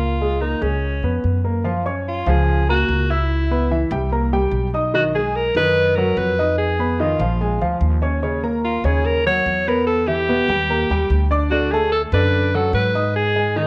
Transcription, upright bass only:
0.00 0.56 C#2 medium
0.62 1.00 C#2 medium
1.03 1.22 F2 medium
1.24 2.21 F#2 medium
2.26 2.85 C#2 medium
2.89 3.86 C#2 medium
3.91 4.49 C2 loud
4.51 5.49 B1 medium
5.55 6.13 F#2 medium
6.17 7.14 F2 medium
7.19 7.58 A#1 loud
7.61 7.80 D2 medium
7.81 8.78 D#2 medium
8.84 9.42 D#2 medium
9.46 10.43 E2 medium
10.48 10.87 D#2 medium
10.90 11.09 D#2 medium
11.10 12.07 D2 medium
12.12 12.70 F#2 loud
12.73 13.67 G#2 medium

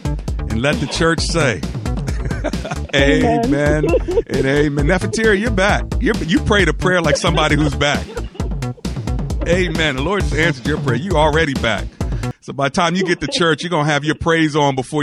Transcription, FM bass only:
0.05 0.14 D3 medium
0.39 0.48 D2 medium
0.50 0.59 D2 loud
0.73 0.82 D2 loud
0.95 1.04 A1 loud
1.18 1.27 B1 loud
1.40 1.49 B2 loud
1.63 1.72 B1 loud
1.86 1.94 B2 loud
2.19 2.28 B1 medium
2.31 2.40 B1 loud
2.53 2.62 B1 loud
2.76 2.85 D2 loud
2.98 3.07 E1 loud
3.21 3.30 E2 loud
3.43 3.52 E1 loud
3.66 3.75 E2 loud
4.00 4.09 E1 medium
4.11 4.20 E1 loud
4.34 4.42 E1 loud
4.56 4.65 G1 medium
4.79 4.88 A1 loud
5.01 5.10 A2 loud
5.24 5.33 A1 loud
5.46 5.55 A2 medium
5.80 5.89 A1 medium
5.92 6.01 A1 loud
6.14 6.23 A1 loud
6.37 6.63 D2 loud
6.82 6.91 D3 loud
7.04 7.13 D2 loud
7.27 7.36 D3 medium
7.61 7.70 D2 medium
7.72 7.81 D2 loud
7.95 8.03 D2 loud
8.17 8.26 A1 medium
8.40 8.49 B1 loud
8.62 8.71 B2 loud
8.85 8.94 B1 loud
9.07 9.16 B2 medium
9.41 9.50 B1 medium
9.53 9.61 B1 loud
9.75 9.84 B1 loud
9.98 10.06 B1 loud
10.20 10.29 D2 loud
10.43 10.52 D3 loud
10.65 10.74 D2 medium
10.88 10.97 D3 medium
11.22 11.31 D2 medium
11.33 11.42 D2 loud
11.56 11.64 D2 loud
11.78 11.87 A1 medium
12.01 12.09 B1 loud
12.23 12.31 B2 loud

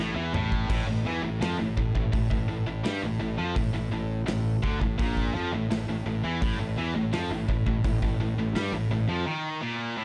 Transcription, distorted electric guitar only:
0.00 0.15 A2 loud
0.16 0.33 E3 loud
0.35 0.69 A2 medium
0.70 0.87 A2 loud
0.88 1.06 A2 medium
1.06 1.23 E3 medium
1.23 1.41 A2 medium
1.41 1.58 F3 loud
1.59 1.76 A2 medium
1.77 1.94 A2 medium
1.95 2.11 A2 medium
2.12 2.29 A2 medium
2.30 2.47 A2 medium
2.48 2.65 A2 medium
2.67 2.85 A2 medium
2.84 3.01 G3 loud
3.02 3.19 A2 medium
3.20 3.38 A2 medium
3.38 3.55 F3 loud
3.56 3.72 A2 medium
3.74 3.90 A2 medium
3.92 4.20 A2 medium
4.27 4.56 A2 medium
4.63 4.80 D3 loud
4.81 4.98 A2 medium
4.98 5.33 A#2 loud
5.35 5.51 F3 medium
5.53 5.70 A2 medium
5.71 5.88 A2 medium
5.89 6.05 A2 medium
6.06 6.23 A2 medium
6.24 6.40 E3 loud
6.42 6.59 A2 loud
6.60 6.77 A2 medium
6.78 6.94 E3 loud
6.95 7.12 A2 medium
7.13 7.29 F3 medium
7.31 7.47 A2 medium
7.49 7.65 A2 medium
7.66 7.83 A2 medium
7.85 8.01 A2 medium
8.02 8.19 A2 medium
8.20 8.37 A2 medium
8.38 8.56 A2 medium
8.56 8.72 G3 loud
8.73 8.90 A2 medium
8.91 9.08 A2 medium
9.09 9.25 F3 loud
9.26 9.61 D#3 loud
9.62 9.96 A#2 loud
9.98 10.04 A2 loud

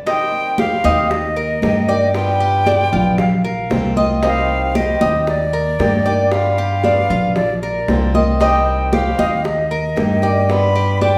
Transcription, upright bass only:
0.84 1.58 D#2 medium
1.63 2.86 G2 medium
2.93 3.67 A#1 medium
3.71 4.95 C2 medium
5.01 5.75 D#2 loud
5.79 7.03 G2 loud
7.10 7.84 A#1 medium
7.88 9.12 C2 loud
9.19 9.93 D#2 medium
9.97 11.18 G2 medium

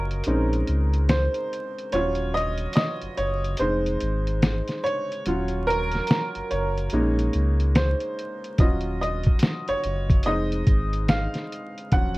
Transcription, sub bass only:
0.00 0.22 F#1 loud
0.27 0.63 A#1 loud
0.69 1.28 C#2 medium
1.93 2.67 D#1 loud
3.02 3.09 F#1 soft
3.18 3.55 F#1 medium
3.60 3.97 F1 loud
4.02 4.62 G#1 loud
5.27 6.00 D#1 loud
6.36 6.42 F#1 soft
6.52 6.88 F#1 medium
6.93 7.30 A#1 medium
7.35 7.95 C#2 medium
8.59 9.33 D#1 loud
9.69 9.75 F#1 soft
9.85 10.22 F#1 medium
10.26 10.63 F1 loud
10.68 11.28 G#1 medium
11.93 12.18 D#1 loud

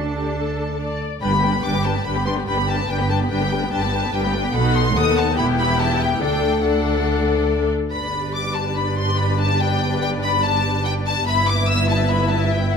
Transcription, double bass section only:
0.00 0.98 D2 soft
1.22 1.59 G1 medium
1.64 2.01 G1 medium
2.06 2.42 G1 medium
2.47 2.84 G1 medium
2.89 3.26 G1 medium
3.31 3.67 G1 medium
3.72 4.08 G1 medium
4.13 4.49 G1 medium
4.54 4.93 B1 medium
4.96 5.37 D#2 medium
5.37 6.21 E1 medium
6.21 7.68 D2 medium
7.92 11.22 G1 medium
11.27 12.76 G1 medium

